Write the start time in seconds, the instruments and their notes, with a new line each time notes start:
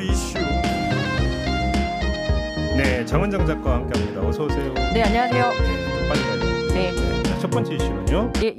Already playing: analog synth pad F3
0.09 analog synth bass C2, analog synth pad C3 G#3 D#4, synth keys G#3 C4 F4, kick
0.36 analog synth bass C2, synth keys G#3 C4 D#4, lead electric guitar F5
0.50 analog synth bass C2
0.64 analog synth bass C2, synth keys G#3 C4 F4, snare
0.91 analog synth bass C3, synth keys G#3 C4 F4, lead electric guitar C5
0.98 lead electric guitar C#5
1.05 lead electric guitar C5
1.19 analog synth bass C2, synth keys G#3 C4 F4, lead electric guitar D#5, kick
1.46 analog synth bass C2, synth keys G#3 C4 F4, lead electric guitar F5
1.60 analog synth bass C2
1.74 analog synth bass C#2, synth keys G#3 C4 F4, snare
2.01 analog synth bass C2, synth keys G#3 C4 F4, lead electric guitar D#5
2.29 analog synth bass D#2, analog synth pad A#2 D#3, synth keys A#3 D#4 G#4, kick
2.57 analog synth bass D#2, synth keys A#3 D#4 G#4
2.70 analog synth bass D#2
2.84 analog synth bass D#2, synth keys A#3 D#4 G#4, snare
3.12 analog synth bass D#3, synth keys A#3 D#4 G#4, kick
3.39 analog synth bass D#2, synth keys A#3 D#4 G#4, kick
3.67 analog synth bass D#2, synth keys A#3 D#4 G#4, kick
3.81 analog synth bass D#2
3.94 analog synth bass F2, synth keys A#3 D#4 G#4, snare
4.22 analog synth bass D#2, synth keys A#3 D#4 G#4
4.49 analog synth bass A#1, analog synth pad C#3 F3 A#3 F4, synth keys C#4 F4 A#4, kick
4.77 analog synth bass A#1, synth keys C#4 F4 G4, lead electric guitar F5
4.91 analog synth bass A#1
5.04 analog synth bass A#1, synth keys C#4 F4 A#4, snare
5.32 analog synth bass A#2, synth keys C#4 F4 G4, lead electric guitar C5
5.59 analog synth bass A#1, synth keys C#4 F4 A#4, kick
5.87 analog synth bass A#1, synth keys C#4 F4 A#4
6.01 analog synth bass A#1
6.14 analog synth bass C2, synth keys C#4 F4 C5, lead electric guitar A#4, snare
6.42 analog synth bass A#1, synth keys C#4 F4 A#4, lead electric guitar A#4
6.69 analog synth bass A#1, synth keys C#4 F4 A#4, kick, closed hi-hat
6.97 analog synth bass A#1, synth keys C#4 F4 G#4, closed hi-hat
7.11 analog synth bass A#1
7.25 analog synth bass A#1, synth keys C#4 F4 A#4, snare, closed hi-hat
7.52 analog synth bass A#2, synth keys C#4 F4 A#4, closed hi-hat
7.79 analog synth bass A#1, synth keys C#4 F4 A#4, kick, closed hi-hat
8.07 analog synth bass A#1, synth keys C#4 F4 A#4 A#5, kick, closed hi-hat
8.21 analog synth bass A#1, synth keys G5
8.35 analog synth bass C2, synth keys C#4 F4 A#4 F5, snare, closed hi-hat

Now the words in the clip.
이슈. 네, 정은정 작가와 함께합니다. 어서 오세요. 네, 안녕하세요. 네, 좀 빨리 가야 되겠네요. 네. 네. 자, 첫 번째 이슈는요. 예,